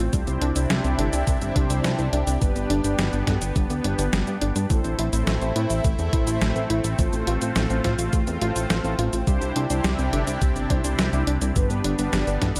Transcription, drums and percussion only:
0.13 kick, closed hi-hat, cabasa
0.27 closed hi-hat, cabasa
0.42 closed hi-hat
0.56 closed hi-hat, cabasa
0.70 snare, closed hi-hat, cabasa
0.84 closed hi-hat, cabasa
0.99 closed hi-hat
1.13 closed hi-hat, cabasa
1.27 kick, closed hi-hat, cabasa
1.42 closed hi-hat, cabasa
1.56 kick, closed hi-hat
1.70 closed hi-hat, cabasa
1.84 snare, closed hi-hat, cabasa
1.99 closed hi-hat, cabasa
2.13 closed hi-hat
2.27 closed hi-hat, cabasa
2.42 kick, closed hi-hat, cabasa
2.56 closed hi-hat, cabasa
2.70 closed hi-hat
2.84 closed hi-hat, cabasa
2.99 snare, closed hi-hat, cabasa
3.13 closed hi-hat, cabasa
3.27 kick, snare, closed hi-hat
3.42 closed hi-hat, cabasa
3.56 kick, closed hi-hat, cabasa
3.70 closed hi-hat, cabasa
3.84 closed hi-hat
3.99 closed hi-hat, cabasa
4.13 snare, closed hi-hat, cabasa
4.27 closed hi-hat, cabasa
4.42 closed hi-hat
4.56 closed hi-hat, cabasa
4.70 kick, closed hi-hat, cabasa
4.84 closed hi-hat, cabasa
4.99 closed hi-hat
5.13 closed hi-hat, cabasa
5.27 snare, closed hi-hat, cabasa
5.42 closed hi-hat, cabasa
5.56 closed hi-hat
5.70 closed hi-hat, cabasa
5.84 kick, closed hi-hat, cabasa
5.99 closed hi-hat, cabasa
6.13 kick, closed hi-hat
6.27 closed hi-hat, cabasa
6.42 snare, closed hi-hat, cabasa
6.56 closed hi-hat, cabasa
6.70 closed hi-hat
6.84 closed hi-hat, cabasa
6.99 kick, closed hi-hat, cabasa
7.13 closed hi-hat, cabasa
7.27 closed hi-hat
7.42 closed hi-hat, cabasa
7.56 snare, closed hi-hat, cabasa
7.70 closed hi-hat, cabasa
7.84 kick, snare, closed hi-hat
7.99 closed hi-hat, cabasa
8.13 kick, closed hi-hat, cabasa
8.27 closed hi-hat, cabasa
8.42 closed hi-hat
8.56 closed hi-hat, cabasa
8.70 snare, closed hi-hat, cabasa
8.84 closed hi-hat, cabasa
8.99 closed hi-hat
9.13 closed hi-hat, cabasa
9.27 kick, closed hi-hat, cabasa
9.42 closed hi-hat, cabasa
9.56 closed hi-hat
9.70 closed hi-hat, cabasa
9.84 snare, closed hi-hat, cabasa
9.99 closed hi-hat, cabasa
10.13 closed hi-hat
10.27 closed hi-hat, cabasa
10.42 kick, closed hi-hat, cabasa
10.56 closed hi-hat, cabasa
10.70 kick, closed hi-hat
10.84 closed hi-hat, cabasa
10.99 snare, closed hi-hat, cabasa
11.13 closed hi-hat, cabasa
11.27 closed hi-hat
11.42 closed hi-hat, cabasa
11.56 kick, closed hi-hat, cabasa
11.70 closed hi-hat, cabasa
11.84 closed hi-hat
11.99 closed hi-hat, cabasa
12.13 snare, closed hi-hat, cabasa
12.27 closed hi-hat, cabasa
12.42 kick, snare, closed hi-hat
12.56 closed hi-hat, cabasa

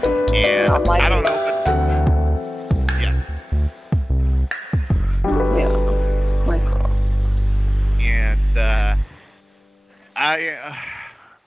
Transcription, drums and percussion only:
0.04 closed hi-hat
0.28 closed hi-hat
0.45 closed hi-hat
0.68 kick
0.85 closed hi-hat
1.26 finger snap, closed hi-hat
1.67 closed hi-hat
2.07 kick
2.71 kick
2.89 finger snap
3.92 kick
4.51 finger snap
4.73 kick
4.90 kick

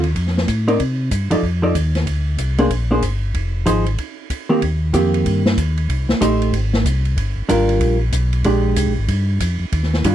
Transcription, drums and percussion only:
0.04 ride
0.16 kick, ride
0.27 snare
0.37 snare
0.48 kick, hi-hat pedal, ride
0.68 ride
0.80 kick, ride
1.11 kick, hi-hat pedal, ride
1.31 ride
1.43 kick
1.75 kick, hi-hat pedal, ride
1.95 snare, ride
2.07 kick, ride
2.38 kick, hi-hat pedal, ride
2.58 ride
2.70 kick, ride
3.02 kick, hi-hat pedal, ride
3.34 kick, ride
3.66 kick, hi-hat pedal, ride
3.86 ride
3.98 kick, ride
4.30 kick, hi-hat pedal, ride
4.62 kick, ride
4.94 kick, hi-hat pedal, ride
5.14 ride
5.26 kick, ride
5.46 snare
5.58 kick, hi-hat pedal, ride
5.77 ride
5.89 kick, ride
6.09 snare
6.21 kick, hi-hat pedal, ride
6.42 ride
6.53 kick, ride
6.73 snare
6.85 kick, hi-hat pedal, ride
7.05 ride
7.17 kick, ride
7.49 kick, hi-hat pedal, ride
7.69 ride
7.81 kick, ride
8.12 kick, hi-hat pedal, ride
8.33 ride
8.44 kick, ride
8.76 kick, hi-hat pedal, ride
9.08 kick, ride
9.40 kick, hi-hat pedal, ride
9.72 kick, ride
9.83 snare
9.94 snare
10.04 kick, hi-hat pedal, ride

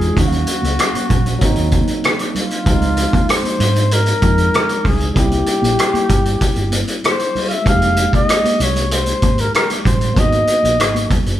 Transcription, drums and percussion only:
0.01 closed hi-hat
0.16 kick, closed hi-hat, muted conga, low conga
0.32 closed hi-hat, muted conga
0.47 closed hi-hat
0.62 closed hi-hat, high conga
0.79 cross-stick, closed hi-hat, muted conga
0.94 closed hi-hat, high conga
1.09 kick, closed hi-hat, low conga
1.26 closed hi-hat
1.41 kick, closed hi-hat
1.56 closed hi-hat, muted conga
1.71 kick, closed hi-hat, high conga
1.87 closed hi-hat
2.04 cross-stick, closed hi-hat
2.19 cross-stick, closed hi-hat
2.35 closed hi-hat, low conga
2.50 closed hi-hat
2.66 kick, closed hi-hat, low conga
2.82 closed hi-hat, muted conga
2.97 closed hi-hat
3.13 kick, closed hi-hat, high conga
3.29 cross-stick, closed hi-hat, muted conga
3.44 closed hi-hat, high conga
3.59 closed hi-hat, low conga
3.76 closed hi-hat
3.91 closed hi-hat
4.06 closed hi-hat, muted conga
4.22 kick, closed hi-hat, high conga
4.38 closed hi-hat
4.53 cross-stick, closed hi-hat, muted conga
4.69 closed hi-hat, muted conga
4.85 kick, open hi-hat, low conga
5.00 closed hi-hat
5.15 kick, closed hi-hat, low conga
5.31 closed hi-hat, muted conga
5.46 closed hi-hat
5.62 closed hi-hat, high conga
5.79 cross-stick, closed hi-hat, muted conga
5.94 closed hi-hat, muted conga, high conga
6.09 kick, closed hi-hat, low conga
6.25 closed hi-hat
6.41 kick, closed hi-hat, muted conga
6.56 closed hi-hat, muted conga
6.72 closed hi-hat, high conga
6.87 closed hi-hat
7.04 cross-stick, closed hi-hat, high conga
7.19 closed hi-hat
7.35 open hi-hat, low conga
7.50 closed hi-hat
7.66 kick, closed hi-hat, low conga
7.82 closed hi-hat, muted conga
7.96 closed hi-hat
8.13 kick, closed hi-hat, high conga
8.29 cross-stick, closed hi-hat
8.44 closed hi-hat, muted conga, high conga
8.60 closed hi-hat, low conga
8.76 closed hi-hat
8.91 closed hi-hat, muted conga
9.06 closed hi-hat, muted conga
9.22 kick, closed hi-hat, high conga
9.38 closed hi-hat
9.54 cross-stick, closed hi-hat
9.70 cross-stick, closed hi-hat, muted conga
9.85 kick, closed hi-hat, low conga
10.01 closed hi-hat
10.16 kick, closed hi-hat, low conga
10.32 closed hi-hat, muted conga
10.47 closed hi-hat
10.63 closed hi-hat, high conga
10.80 cross-stick, closed hi-hat
10.95 closed hi-hat, muted conga, high conga
11.09 kick, closed hi-hat, low conga
11.26 closed hi-hat

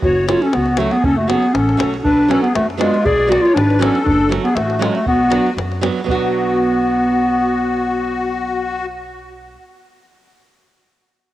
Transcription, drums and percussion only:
0.02 davul low
0.29 davul high
0.42 davul high
0.53 davul high
0.66 davul high
0.77 davul high
0.91 davul high
1.04 davul low
1.29 davul high
1.42 davul high
1.55 davul high
1.69 davul high
1.80 davul high
1.94 davul high
2.05 davul low
2.31 davul high
2.44 davul high
2.55 davul high
2.70 davul high
2.81 davul high
2.94 davul high
3.07 davul low
3.32 davul high
3.46 davul high
3.57 davul high
3.70 davul high
3.83 davul high
3.95 davul high
4.07 davul low
4.32 davul high
4.45 davul high
4.57 davul high
4.70 davul high
4.82 davul high
4.95 davul high
5.07 davul low
5.32 davul high
5.47 davul high
5.58 davul high
5.72 davul high
5.83 davul high
6.08 davul low

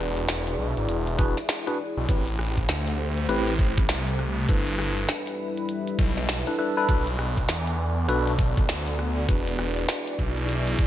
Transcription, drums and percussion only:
0.17 closed hi-hat
0.29 cross-stick, snare, closed hi-hat
0.47 closed hi-hat
0.77 closed hi-hat
0.89 closed hi-hat
1.07 closed hi-hat
1.19 kick
1.37 snare, closed hi-hat
1.49 snare, closed hi-hat
1.67 closed hi-hat
2.09 kick, closed hi-hat
2.28 closed hi-hat
2.39 cross-stick
2.57 kick, closed hi-hat
2.69 snare, closed hi-hat
2.88 closed hi-hat
3.18 closed hi-hat
3.29 closed hi-hat
3.48 closed hi-hat
3.59 kick
3.78 kick
3.89 snare, closed hi-hat
4.07 closed hi-hat
4.19 cross-stick
4.49 kick, closed hi-hat
4.67 closed hi-hat
4.79 cross-stick
4.97 closed hi-hat
5.09 cross-stick, snare, closed hi-hat
5.27 closed hi-hat
5.58 closed hi-hat
5.69 closed hi-hat
5.88 closed hi-hat
5.99 kick
6.17 snare
6.29 snare, closed hi-hat
6.47 closed hi-hat
6.89 kick, closed hi-hat
7.07 closed hi-hat
7.19 cross-stick
7.37 kick, closed hi-hat
7.49 snare
7.67 closed hi-hat
8.09 closed hi-hat
8.27 closed hi-hat
8.39 kick
8.57 kick
8.69 snare, closed hi-hat
8.88 closed hi-hat
8.99 cross-stick
9.29 kick, closed hi-hat
9.48 closed hi-hat
9.59 cross-stick
9.77 closed hi-hat
9.89 cross-stick, snare, closed hi-hat
10.08 closed hi-hat
10.19 kick
10.37 closed hi-hat
10.49 closed hi-hat
10.67 closed hi-hat
10.79 kick

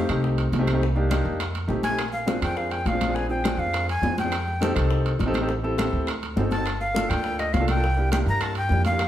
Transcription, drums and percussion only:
0.09 high bongo, high conga, high timbale, claves
0.24 high bongo, high conga
0.38 high bongo, high conga, high timbale
0.53 high bongo, low bongo, high conga, high timbale, low timbale
0.67 high conga, high timbale, claves
0.82 high bongo, high conga
0.96 high bongo, high conga
1.11 high bongo, high conga, high timbale, claves
1.25 high bongo, high conga
1.40 high bongo, high conga, high timbale, claves
1.55 high bongo, high conga, high timbale
1.69 high bongo, low bongo, high conga
1.83 high conga, high timbale
1.99 high bongo, high conga, high timbale, claves
2.13 high bongo, high conga
2.28 high bongo, high conga, high timbale
2.42 high bongo, high conga, high timbale, claves
2.57 high bongo, high conga
2.71 high bongo, high conga, high timbale
2.86 high bongo, low bongo, high conga, high timbale
3.01 high conga, high timbale, claves
3.16 high bongo, high conga
3.31 high bongo, high conga
3.44 high bongo, high conga, high timbale, claves
3.59 high bongo, high conga
3.73 high bongo, high conga, high timbale, claves
3.89 high bongo, high conga, high timbale
4.03 high bongo, low bongo, high conga, low timbale
4.18 high conga, high timbale
4.32 high bongo, high conga, high timbale, claves
4.47 high bongo, high conga
4.62 high bongo, high conga, high timbale
4.76 high bongo, high conga, high timbale, claves
4.91 high bongo, high conga
5.05 high bongo, high conga, high timbale
5.19 high bongo, low bongo, high conga, high timbale
5.34 high conga, high timbale, claves
5.49 high bongo, high conga
5.64 high bongo, high conga
5.78 high bongo, high conga, high timbale, claves
5.93 high bongo, high conga
6.07 high bongo, high conga, high timbale, claves
6.22 high bongo, high conga, high timbale
6.37 high bongo, low bongo, high conga, low timbale
6.51 high conga, high timbale
6.66 high bongo, high conga, high timbale, claves
6.81 high bongo, high conga
6.95 high bongo, high conga, high timbale
7.10 high bongo, high conga, high timbale, claves
7.24 high bongo, high conga
7.39 high bongo, high conga, high timbale
7.54 high bongo, low bongo, high conga, high timbale, low timbale
7.68 high conga, high timbale, claves
7.84 high bongo, high conga
7.97 high bongo, high conga
8.12 high bongo, high conga, high timbale, claves
8.27 high bongo, high conga
8.41 high bongo, high conga, high timbale, claves
8.55 high bongo, high conga, high timbale
8.69 high bongo, low bongo, high conga
8.85 high conga, high timbale
8.99 high bongo, high conga, high timbale, claves

